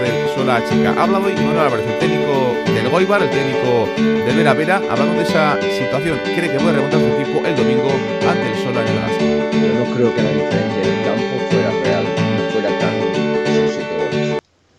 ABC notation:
X:1
M:4/4
L:1/8
Q:"Swing" 1/4=183
K:D
V:1 name="Steel-string acoustic guitar"
[D,A,DFA] [DFA] [A,DFA] [DFA] [D,A,DFA] [DFA] [A,DFA] [DFA] | [D,A,DFA] [DFA] [A,DFA] [DFA] [D,A,DFA] [DFA] [A,DFA] [DFA] | [A,,E,G,CGA] [G,CGA] [G,CGA] [G,CGA] [A,,E,G,CGA] [G,CGA] [G,CGA] [G,CGA] | [D,A,DFA] [DFA] [D,A,DFA] [DFA] [A,DFA] [DFA] [D,A,DFA] [DFA] |
[G,DGB] [DGB] [G,DGB] [DGB] [G,DGB] [DGB] [G,DGB] [DGB] | [D,A,DFA] [DFA] [D,A,DFA] [DFA] [A,DFA] [DFA] [D,A,DFA] [DFA] | [A,,E,G,CGA] [G,CGA] [A,,E,G,CGA] [G,CGA] [G,CGA] [G,CGA] [A,,E,G,CGA] [G,CGA] | [D,A,DFA] [DFA] [D,A,DFA] [DFA] [A,DFA] [DFA] [D,A,DFA] [DFA] |
[A,,E,G,CGA] [G,CGA] [A,,E,G,CGA] [G,CGA] [G,CGA] [G,CGA] [A,,E,G,CGA] [G,CGA] | [A,,E,G,CGA] [G,CGA] [A,,E,G,CGA] [G,CGA] [G,CGA] [G,CGA] [A,,E,G,CGA] [G,CGA] | [D,A,DFA] [DFA] [D,A,DFA] [DFA] [A,DFA] [DFA] [D,A,DFA] [DFA] |]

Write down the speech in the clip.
del Sola HK. Ha hablado hoy Iván Álvarez, el técnico del Goibar, el técnico del Vera Vera, hablando de esa situación. Cree que puede remontar su equipo el domingo ante el Sola en el Gasca. Yo no creo que la diferencia en el campo fuera real, no fuera tan esos siete goles